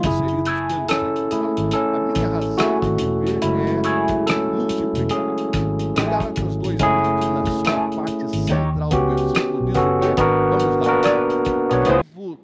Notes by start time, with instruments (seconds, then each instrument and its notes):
0.03 fingered electric bass F#1, tine electric piano E4 G#4, kick, closed hi-hat
0.28 closed hi-hat
0.45 clean electric guitar A3 E4 G#4, closed hi-hat
0.69 closed hi-hat
0.88 tine electric piano C#4 A4, cross-stick, closed hi-hat
1.16 closed hi-hat
1.31 tine electric piano A3 E4 G#4, muted fingered electric bass stroke, closed hi-hat
1.57 fingered electric bass G#1, closed hi-hat
1.71 tine electric piano C#4 A4, closed hi-hat
2.15 fingered electric bass A1, kick, cross-stick, closed hi-hat
2.41 closed hi-hat
2.58 clean electric guitar A3 E4 G#4, tine electric piano A3 F#4, cross-stick, closed hi-hat
2.82 fingered electric bass G#1, kick, closed hi-hat
2.98 fingered electric bass E1, closed hi-hat
3.27 cross-stick, closed hi-hat
3.42 fingered electric bass F#1, tine electric piano F#3 G#3 A3 E4, closed hi-hat
3.67 closed hi-hat
3.84 clean electric guitar A3 E4 G#4, closed hi-hat
4.08 kick, closed hi-hat
4.27 tine electric piano C#4 A4, cross-stick, closed hi-hat
4.69 muted fingered electric bass stroke, closed hi-hat
4.95 fingered electric bass E1, closed hi-hat
5.09 tine electric piano C#4 G#4, closed hi-hat
5.38 closed hi-hat
5.53 fingered electric bass G#1, kick, cross-stick, closed hi-hat
5.79 closed hi-hat
5.96 fingered electric bass A1, clean electric guitar A3 E4 G#4, cross-stick, closed hi-hat
6.20 kick, closed hi-hat
6.36 fingered electric bass G#1, kick, closed hi-hat
6.64 fingered electric bass A1, closed hi-hat
6.79 fingered electric bass F#1, tine electric piano G#3 C#4 E4 G#4, kick, closed hi-hat
6.86 tine electric piano A3
7.04 closed hi-hat
7.21 closed hi-hat
7.46 kick, closed hi-hat
7.65 clean electric guitar A3 E4 G#4, cross-stick, closed hi-hat
7.92 closed hi-hat
8.07 muted fingered electric bass stroke, closed hi-hat
8.33 fingered electric bass G#1, closed hi-hat
8.47 fingered electric bass D#2, clean electric guitar D#4 G4, closed hi-hat
8.52 clean electric guitar C#5
8.91 fingered electric bass C#2, tine electric piano B3 C#4 F#4 G4, kick, closed hi-hat
9.17 closed hi-hat
9.35 cross-stick, closed hi-hat
9.60 fingered electric bass B1
9.74 fingered electric bass F#1, tine electric piano B3 C#4 F#4 A4, kick, closed hi-hat
10.01 clean electric guitar D#4 G4 C#5, cross-stick, closed hi-hat
10.17 fingered electric bass G#1, tine electric piano B3 D4 F#4 A#4, kick, closed hi-hat
10.59 closed hi-hat
10.84 tine electric piano A#3 D4 F#4, closed hi-hat
10.89 tine electric piano B3 A#4
11.02 clean electric guitar F#4 B4 D5, cross-stick, closed hi-hat
11.30 closed hi-hat
11.45 muted fingered electric bass stroke, kick, closed hi-hat
11.69 fingered electric bass B1, tine electric piano B3 D4 F#4 C#5, closed hi-hat
11.85 fingered electric bass C#2, tine electric piano B3 C#4 E4, clean electric guitar F4 B4 C#5, closed hi-hat
11.90 tine electric piano G#4
11.95 tine electric piano F4